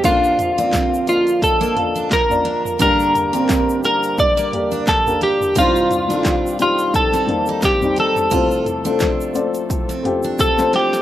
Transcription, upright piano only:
X:1
M:4/4
L:1/16
Q:"Swing 16ths" 1/4=87
K:Bb
V:1 name="Upright piano"
[B,DFd]2 z [B,DFd]2 z [B,DFef]3 z [B,DFf]2 z [B,DFd]2 z | [B,DGd]2 z [B,DGc]2 z [B,DGB]3 z [B,DGB]2 z [B,DGB]2 z | [G,CEc]2 z [E,G,CA]2 z [G,CEG]3 z [G,B,CE]2 z [G,CEG]2 z | [A,CFc]2 z [A,CFA]2 z [A,CFd]3 z [A,CFG]2 z [A,CFc]2 z |]
V:2 name="Upright piano" clef=bass
[B,,,F,,]16 | [G,,D,]16 | [C,,G,,]16 | [C,,C,]16 |]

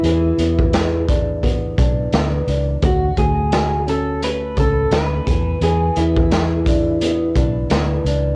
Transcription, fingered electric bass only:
X:1
M:4/4
L:1/8
Q:"Swing 16ths" 1/4=86
K:Emix
V:1 name="Fingered electric bass" clef=bass
E,, E,,4 B,,, D,, C,, | D,, D,,4 C,, D,, E,, | E,, E,,4 B,,, D,, C,, |]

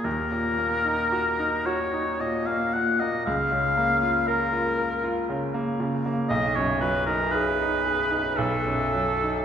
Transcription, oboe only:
X:1
M:3/4
L:1/16
Q:1/4=57
K:Ebm
V:1 name="Oboe"
B6 d2 e f g e | f4 B4 z4 | ^d _d =B _B =B4 =A4 |]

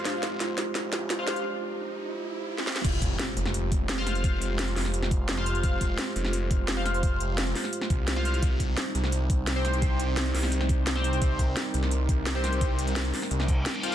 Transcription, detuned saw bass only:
X:1
M:4/4
L:1/8
Q:1/4=172
K:Fm
V:1 name="Detuned saw bass" clef=bass
F,,,3 z F,,,4 | z8 | F,,,2 z F,,,4- F,,,- | F,,,3 F,,,4- F,,, |
F,,,2 z F,,,4- F,,,- | F,,,3 z2 C,,3 | C,,2 z C,,4- C,,- | C,,3 C,,4- C,, |
C,,2 z C,,4- C,,- | C,,3 z C,,2 z2 |]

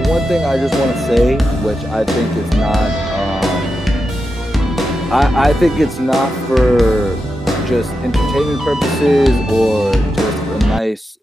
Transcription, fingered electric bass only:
X:1
M:4/4
L:1/8
Q:"Swing" 1/4=89
K:Em
V:1 name="Fingered electric bass" clef=bass
E,,2 D,, C,, D,,2 E,, D,, | E,,,2 G,,, ^A,,,2 E,,, E,,, G,,, | E,,, z2 A,,, E,,, D,, G,,, E,,, | D,,2 E,, G,,2 D,, D,, E,, |]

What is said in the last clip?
one thing I just want to say, which I think is not um I I think it's not for just entertainment purposes or just a nice,